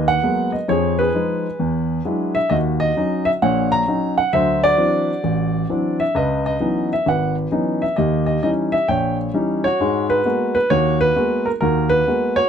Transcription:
0.00 0.17 D#2 medium
0.00 0.66 B4 medium
0.08 0.50 F#5 loud
0.23 0.54 F#3 soft
0.23 0.54 G#3 soft
0.23 0.55 A#3 soft
0.23 0.55 B3 medium
0.52 0.67 D#5 medium
0.68 1.08 F2 medium
0.68 1.08 F3 medium
0.68 0.99 G#4 medium
0.68 0.99 C#5 medium
0.99 2.32 G#4 medium
0.99 2.31 B4 medium
1.14 1.45 F3 soft
1.14 1.46 G#3 soft
1.14 1.46 D#4 medium
1.60 1.99 E2 medium
2.05 2.36 F#3 soft
2.05 2.36 G#3 soft
2.05 2.37 D4 soft
2.05 2.37 E4 medium
2.35 2.51 E5 medium
2.50 2.90 D#2 medium
2.50 3.38 F#4 medium
2.50 2.56 D#5 medium
2.80 3.27 D#5 loud
2.97 3.28 F#3 medium
2.97 3.28 C#4 soft
2.97 3.28 D#4 medium
3.25 3.30 E5 medium
3.42 3.81 A#1 medium
3.42 3.81 A#2 medium
3.42 4.30 C#5 medium
3.42 3.72 F#5 medium
3.72 4.14 A#5 loud
3.88 4.19 F#3 medium
3.88 4.19 C#4 soft
3.88 4.19 D#4 medium
4.18 4.32 F#5 medium
4.33 4.72 D2 medium
4.33 4.72 F#3 medium
4.33 5.21 C5 medium
4.33 4.60 E5 medium
4.64 5.96 F#4 medium
4.64 6.04 D5 loud
4.78 5.09 E3 medium
4.78 5.09 F#3 soft
4.78 5.09 C4 soft
4.78 5.10 D4 medium
5.24 5.63 A1 medium
5.69 6.01 E3 medium
5.69 6.01 F#3 soft
5.69 6.01 C4 soft
5.69 6.01 D4 medium
6.00 6.16 E5 medium
6.15 6.54 C#2 medium
6.15 7.03 B4 medium
6.15 6.45 D#5 medium
6.46 6.88 D#5 medium
6.60 6.91 E3 medium
6.60 6.92 F#3 soft
6.60 6.92 B3 soft
6.60 6.92 C#4 soft
6.60 6.92 D#4 medium
6.93 7.06 E5 medium
7.06 7.45 G#1 medium
7.06 7.94 B4 medium
7.06 7.35 F#5 medium
7.51 7.83 E3 medium
7.51 7.83 F#3 soft
7.51 7.83 B3 soft
7.51 7.83 C#4 soft
7.51 7.83 D#4 medium
7.82 7.96 E5 medium
7.96 8.37 D#2 medium
7.96 8.84 G4 medium
7.96 8.24 D#5 medium
8.26 8.41 D#5 medium
8.43 8.74 E3 medium
8.43 8.74 G3 soft
8.43 8.74 C#4 soft
8.43 8.74 D#4 medium
8.43 8.50 D#5 medium
8.72 8.87 E5 medium
8.88 9.28 A#1 medium
8.88 9.63 C#5 medium
8.88 9.16 G5 medium
9.34 9.65 E3 medium
9.34 9.65 G3 soft
9.34 9.65 C#4 soft
9.34 9.65 D#4 medium
9.64 10.25 F#4 medium
9.64 10.06 C#5 medium
9.80 10.19 G#2 medium
9.80 10.19 G#3 medium
10.10 10.53 B4 medium
10.25 10.56 G#3 medium
10.25 10.56 A#3 soft
10.25 10.57 B3 soft
10.25 10.56 F#4 medium
10.55 10.69 B4 medium
10.70 11.10 D#2 medium
10.70 11.15 F#4 medium
10.70 10.98 C#5 loud
11.01 11.47 B4 loud
11.16 11.47 G#3 medium
11.16 11.47 A#3 medium
11.16 11.47 B3 soft
11.16 11.47 F#4 medium
11.46 11.51 A#4 medium
11.61 12.01 D#2 medium
11.61 12.07 F#4 medium
11.61 11.88 A#4 medium
11.89 12.37 B4 loud
12.07 12.38 G#3 medium
12.07 12.38 A#3 soft
12.07 12.38 B3 soft
12.07 12.36 F#4 medium
12.36 12.48 F#4 medium
12.36 12.48 C#5 loud

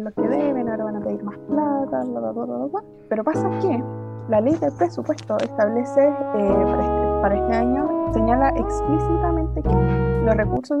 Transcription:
0.17 3.33 C#3 soft
0.17 1.47 G#3 soft
0.17 1.49 D#4 soft
0.17 3.33 E4 soft
0.17 3.33 B4 soft
1.49 3.32 G#3 soft
1.49 3.33 C#4 soft
1.49 3.33 D#4 soft
1.49 3.34 G#4 soft
3.33 6.48 A2 soft
3.33 6.48 A3 soft
3.33 6.48 C#4 soft
3.33 6.48 G4 soft
3.33 6.49 B4 soft
5.46 6.54 C#4 medium
6.48 7.76 C#2 medium
6.48 9.65 G#3 soft
6.48 9.65 B3 soft
6.48 7.82 E4 soft
6.48 9.65 D#5 soft
6.52 7.29 G#4 medium
7.32 7.87 F#4 medium
7.80 9.64 C#4 soft
7.80 9.64 E4 soft
7.80 muted upright bass stroke soft
7.85 8.09 E4 medium
8.07 8.82 G#1 medium
8.12 8.65 E4 medium
8.64 9.49 G#4 medium
8.85 9.60 B1 medium
9.64 10.39 C2 medium
9.64 10.57 F#3 soft
9.64 10.57 A#3 soft
9.64 10.57 E4 soft
9.64 10.57 F#4 soft
9.64 10.41 A#4 medium
10.43 10.57 A#1 medium
10.47 10.57 F#4 medium

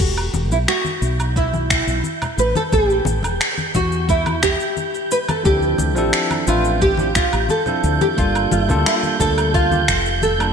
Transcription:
0.00 0.28 E1 medium
0.00 0.51 F#4 medium
0.00 10.52 G6 medium
0.00 kick loud
0.00 crash medium
0.00 shaker soft
0.18 low woodblock medium
0.18 shaker soft
0.33 0.51 E1 medium
0.33 high conga medium
0.33 shaker medium
0.51 0.65 B1 medium
0.51 0.57 E4 medium
0.51 shaker soft
0.68 1.38 F#4 medium
0.68 finger snap medium
0.68 shaker soft
0.85 high conga medium
0.85 shaker soft
1.01 1.82 B1 medium
1.01 shaker medium
1.20 low woodblock medium
1.20 shaker soft
1.36 2.42 E4 medium
1.36 kick loud
1.36 shaker soft
1.54 high conga medium
1.54 shaker soft
1.70 finger snap medium
1.70 kick loud
1.70 shaker medium
1.87 2.01 B1 medium
1.87 shaker soft
2.04 high conga medium
2.04 shaker soft
2.22 low conga medium
2.22 low woodblock medium
2.22 shaker soft
2.37 2.52 A1 medium
2.37 2.56 B4 medium
2.37 shaker medium
2.55 2.61 A4 medium
2.55 high conga medium
2.55 shaker soft
2.72 3.00 A1 medium
2.72 3.75 G4 loud
2.72 kick loud
2.72 shaker soft
2.90 shaker soft
3.05 3.24 A1 medium
3.05 high conga loud
3.05 shaker medium
3.23 3.37 E1 medium
3.23 low conga medium
3.23 low woodblock medium
3.23 shaker soft
3.41 finger snap medium
3.41 shaker soft
3.58 high conga medium
3.58 shaker soft
3.75 4.55 E2 medium
3.75 4.09 F#4 medium
3.75 kick medium
3.75 low conga medium
3.75 shaker medium
3.92 shaker soft
4.09 4.43 E4 medium
4.09 kick loud
4.09 shaker soft
4.26 high conga medium
4.26 low woodblock medium
4.26 shaker soft
4.43 5.11 G4 medium
4.43 finger snap medium
4.43 kick medium
4.43 shaker medium
4.60 shaker soft
4.77 high conga medium
4.77 shaker soft
4.95 shaker soft
5.11 5.17 B4 loud
5.11 shaker medium
5.28 5.45 A4 medium
5.28 high conga medium
5.28 low woodblock medium
5.28 shaker soft
5.43 5.73 D2 medium
5.43 5.92 F3 medium
5.43 5.92 C4 medium
5.43 5.92 D4 medium
5.43 5.93 E4 medium
5.43 6.44 G4 medium
5.43 5.93 A4 medium
5.43 kick loud
5.43 shaker soft
5.62 shaker soft
5.78 5.97 D2 medium
5.78 high conga loud
5.78 shaker medium
5.95 6.10 A1 medium
5.95 6.43 F3 medium
5.95 6.43 C4 medium
5.95 6.43 D4 medium
5.95 6.44 E4 medium
5.95 6.44 A4 loud
5.95 shaker soft
6.13 finger snap medium
6.13 shaker soft
6.31 high conga medium
6.31 low woodblock medium
6.31 shaker soft
6.46 7.28 A1 medium
6.46 6.94 F3 medium
6.46 6.95 C4 medium
6.46 6.95 D4 medium
6.46 6.81 F4 medium
6.46 6.96 B4 medium
6.46 6.95 E5 medium
6.46 shaker medium
6.65 shaker soft
6.81 7.15 G4 loud
6.81 kick loud
6.81 shaker soft
6.97 7.07 F3 medium
6.97 7.08 C4 medium
6.97 7.08 D4 medium
6.97 7.08 E4 medium
6.97 7.09 G4 medium
6.97 high conga medium
6.97 shaker soft
7.15 7.50 F4 medium
7.15 finger snap medium
7.15 kick loud
7.15 shaker medium
7.33 7.46 A1 medium
7.33 low woodblock medium
7.33 shaker soft
7.49 8.01 A4 loud
7.49 high conga medium
7.49 shaker soft
7.66 8.13 F3 medium
7.66 8.13 C4 medium
7.66 8.14 D4 medium
7.66 8.14 E4 medium
7.66 8.15 A4 medium
7.66 low conga medium
7.66 shaker soft
7.84 7.98 D2 medium
7.84 shaker medium
8.01 8.06 G4 medium
8.01 high conga loud
8.01 shaker soft
8.17 8.46 G1 medium
8.17 8.65 G3 medium
8.17 8.65 A#3 medium
8.17 8.65 D4 medium
8.17 8.53 F4 medium
8.17 8.65 F4 medium
8.17 8.66 A4 medium
8.17 kick loud
8.17 shaker soft
8.35 low woodblock medium
8.35 shaker soft
8.51 8.71 G1 medium
8.51 8.87 E4 medium
8.51 high conga loud
8.51 shaker medium
8.68 8.83 D2 medium
8.68 9.16 G3 medium
8.68 9.16 A#3 medium
8.68 9.16 D4 medium
8.68 9.16 F4 medium
8.68 9.17 A4 loud
8.68 low conga medium
8.68 shaker soft
8.86 9.20 F4 medium
8.86 finger snap medium
8.86 shaker soft
9.03 high conga medium
9.03 shaker soft
9.19 9.88 D2 medium
9.19 9.67 G3 medium
9.19 9.67 A#3 medium
9.19 9.68 D4 medium
9.19 9.68 F4 medium
9.19 9.54 A4 medium
9.19 9.68 A4 medium
9.19 kick medium
9.19 low conga medium
9.19 shaker medium
9.38 low woodblock medium
9.38 shaker soft
9.54 10.22 F4 medium
9.54 kick loud
9.54 shaker soft
9.70 9.80 G3 medium
9.70 9.80 A#3 medium
9.70 9.80 D4 medium
9.70 9.81 F4 medium
9.70 9.81 G4 medium
9.70 high conga medium
9.70 shaker soft
9.88 10.52 F1 medium
9.88 finger snap medium
9.88 kick medium
9.88 shaker medium
10.06 shaker soft
10.22 10.52 A4 medium
10.22 high conga medium
10.22 shaker soft
10.39 10.52 G3 medium
10.39 10.52 A#3 medium
10.39 10.52 D4 medium
10.39 10.52 F4 medium
10.39 10.52 A4 medium
10.39 low woodblock medium
10.39 shaker soft

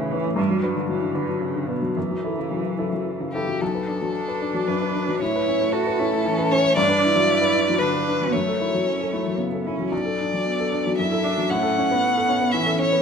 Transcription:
0.00 0.35 A2 soft
0.00 0.13 C#3 soft
0.00 0.41 E3 soft
0.00 0.25 A3 soft
0.00 0.13 C#4 soft
0.00 0.13 B4 soft
0.11 0.35 E3 medium
0.11 0.24 C#4 soft
0.11 0.24 B4 soft
0.25 0.38 A3 soft
0.35 1.91 G2 soft
0.35 0.64 G3 soft
0.50 0.71 F#3 soft
0.63 0.89 F#3 soft
0.63 0.75 D4 soft
0.63 0.75 B4 soft
0.76 0.97 D3 soft
0.89 1.16 E3 soft
0.89 1.10 F#3 soft
1.02 1.23 D3 soft
1.14 1.43 D3 soft
1.14 1.27 D4 soft
1.14 1.27 B4 soft
1.29 1.72 F#3 soft
1.42 1.69 C#3 soft
1.55 1.77 D3 soft
1.68 1.98 B2 soft
1.68 1.81 D4 soft
1.68 1.81 B4 soft
1.83 1.96 F#3 soft
1.96 3.57 F#2 soft
1.96 3.40 E3 soft
2.11 2.32 F#3 soft
2.24 2.36 E4 soft
2.24 2.37 A4 soft
2.38 2.60 C#3 soft
2.51 2.73 F#3 soft
2.64 2.87 C#3 soft
2.79 2.91 E4 soft
2.79 2.91 A4 soft
2.93 3.37 F#3 soft
3.20 3.42 C#3 soft
3.33 3.47 E4 soft
3.33 3.62 G4 soft
3.33 3.47 A4 soft
3.48 3.61 F#3 soft
3.61 5.17 B1 soft
3.61 4.69 A4 soft
3.75 3.96 B4 soft
3.88 4.09 D4 soft
4.02 4.44 F#3 soft
4.14 5.22 D4 soft
4.28 4.49 B4 soft
4.42 4.63 D4 soft
4.54 4.76 F#3 soft
4.67 4.89 F#2 soft
4.67 5.19 B4 soft
4.82 5.03 B4 soft
4.95 5.16 D4 soft
5.09 5.21 F#3 soft
5.20 6.74 A2 soft
5.20 5.74 E4 medium
5.20 5.73 C#5 medium
5.36 5.56 B4 soft
5.48 5.69 C#4 soft
5.61 6.03 A3 soft
5.72 6.00 F#4 medium
5.72 6.53 A4 medium
5.87 6.07 B4 soft
5.99 6.20 C#4 soft
5.99 6.28 E4 medium
6.12 6.33 A3 soft
6.25 6.46 E3 soft
6.25 6.77 C#4 medium
6.38 6.59 B4 soft
6.51 6.72 C#4 soft
6.51 6.76 C#5 medium
6.64 6.77 A3 soft
6.76 8.29 G2 medium
6.76 7.06 D4 medium
6.76 7.80 D5 medium
6.89 7.10 B4 soft
7.03 7.23 D4 soft
7.03 7.79 E4 medium
7.16 7.56 F#3 soft
7.42 7.62 B4 soft
7.55 7.75 D4 soft
7.69 7.89 F#3 soft
7.79 8.02 D3 soft
7.79 8.35 D4 soft
7.79 8.33 B4 medium
7.94 8.15 B4 soft
8.08 8.28 D4 soft
8.22 8.34 F#3 soft
8.32 9.89 F#2 soft
8.32 8.81 A3 soft
8.32 9.38 C#5 medium
8.48 8.68 A4 soft
8.61 8.82 E4 soft
8.74 9.16 F#3 soft
8.84 9.14 C#4 soft
9.01 9.21 A4 soft
9.13 9.40 A3 soft
9.13 9.34 E4 soft
9.27 9.47 F#3 soft
9.38 9.60 C#3 soft
9.38 9.69 B3 soft
9.53 9.74 A4 soft
9.67 9.93 C#4 soft
9.67 9.87 E4 soft
9.79 9.92 F#3 soft
9.92 11.46 B1 soft
9.92 10.94 D5 soft
10.05 10.27 A4 soft
10.21 10.41 D4 soft
10.34 10.75 F#3 soft
10.45 11.02 B3 soft
10.60 10.80 A4 soft
10.72 10.93 D4 soft
10.87 11.07 F#3 soft
10.98 11.19 F#2 soft
10.98 11.25 E4 soft
10.98 11.51 E5 medium
11.12 11.32 A4 soft
11.24 11.52 D4 soft
11.24 11.45 D4 soft
11.38 11.50 F#3 soft
11.49 13.01 A2 medium
11.49 12.03 C#4 medium
11.49 12.52 F#5 medium
11.63 11.83 A4 soft
11.78 11.98 C#4 soft
11.91 12.31 B3 soft
12.01 12.54 B3 soft
12.17 12.36 A4 soft
12.29 12.48 C#4 soft
12.41 12.61 B3 soft
12.51 12.74 E3 soft
12.51 13.01 C#4 soft
12.51 12.78 E5 medium
12.66 12.87 A4 soft
12.79 13.00 C#4 soft
12.79 13.01 C#5 medium
12.92 13.01 B3 soft

